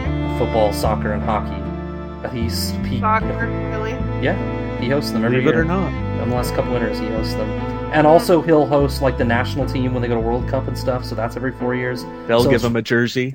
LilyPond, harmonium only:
\new Staff \with { instrumentName = "Harmonium" } { \time 4/4 \key a \minor \tempo 4 = 76 << { <d'' a''>1 | <a' a''>1 | <b' a''>1 | <b' a''>1 | } \\ { <f e''>1 | <e' e''>1~ | <e' e''>1 | <e' a'>1 | } >> }